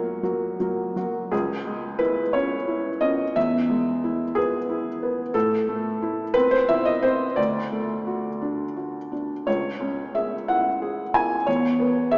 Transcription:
Already playing: F#2 F#3 A#3 F#4 C#5
0.23 F#3 A#3 F#4
0.60 F#3 A#3 F#4
0.96 F#3 A#3 F#4
1.31 C#2 G#4
1.66 G#3
1.99 E4 B4
2.33 C#4 C#5
2.68 E4
3.01 C#4 D#5
3.36 E2 E5
3.69 G#3
4.04 E4
4.35 B3 G#4
4.69 E4
5.03 B3
5.34 A2 A4
5.68 A3
6.02 E4
6.34 C4 B4
6.51 C5
6.69 E4 E5
6.85 D#5
7.03 C4 C5
7.36 D2 D5
7.72 A3
8.07 F#4
8.42 D4
8.76 F#4
9.12 D4
9.47 C#2 C#5
9.81 C#4
10.15 G#4 E5
10.48 E4 F#5
10.82 G#4
11.14 E4 G#5
11.47 E2 C#5
11.80 B3
12.11 G#4 E5

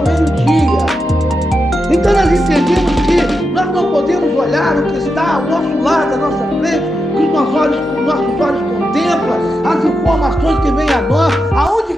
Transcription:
Already playing: D#3 G4
0.06 D#2 D#3 A#3 C5 F5, closed hi-hat
0.17 closed hi-hat
0.26 G3, closed hi-hat
0.38 A#2, closed hi-hat
0.47 A#3 G5 A#5, closed hi-hat
0.58 D#2, closed hi-hat
0.68 C4 C6
0.80 closed hi-hat
0.89 D#4 A#5, clap, closed hi-hat
1.00 closed hi-hat
1.09 D#2 D#3, closed hi-hat
1.21 closed hi-hat
1.31 G3 A#5, closed hi-hat
1.42 closed hi-hat
1.52 C2 A#3 G5, closed hi-hat
1.72 D#1 F3 A3 G4 F5 F6, closed hi-hat
1.84 closed hi-hat
1.88 C2
1.93 G3, closed hi-hat
2.04 F1, closed hi-hat
2.14 A3 G5, closed hi-hat
2.25 F1, closed hi-hat
2.35 C4, open hi-hat
2.46 closed hi-hat
2.56 F4 A5, snare, closed hi-hat
2.67 snare, closed hi-hat
2.76 F1 F3, snare, closed hi-hat
2.88 snare, closed hi-hat
2.97 F1 G3 A5, snare, closed hi-hat
3.08 snare, closed hi-hat
3.18 A3 F5, snare, closed hi-hat
3.29 snare, closed hi-hat
3.39 D3 A#3 F4 G4 A#4
3.60 G3
3.81 A#3 G4
4.02 D4
4.22 A#4 D5
4.43 D3
4.64 G3 A#4
4.85 A#3 G4
5.06 D#3 C4 D4 D5
5.26 G3
5.47 C4 D#4
5.68 D4
5.89 D#4 G4
6.10 D#3
6.31 G3 G4
6.52 C4 D#4
6.72 D#3 A#3 F4 G4
6.93 G3
7.14 A#3 G4
7.35 C4
7.56 D#4 A#4
7.77 D#3
7.97 G3 A#4
8.18 A#3 G4
8.39 F3 A3 F4 G4
8.60 G3
8.81 A3 G4
9.02 C4
9.22 F4 A4
9.43 F3
9.64 G3 A4
9.85 A3 F4
10.06 G1 F4
10.38 G1
10.47 G4
10.58 G1
10.89 D2 A#4, clap
11.00 G1
11.10 G2
11.31 A#4, clap
11.52 C2 G4

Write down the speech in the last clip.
meio-dia. Então nós entendemos que nós não podemos olhar o que está ao nosso lado, à nossa frente, que os nossos olhos, nossos olhos contemplam, as informações que vêm a nós, aonde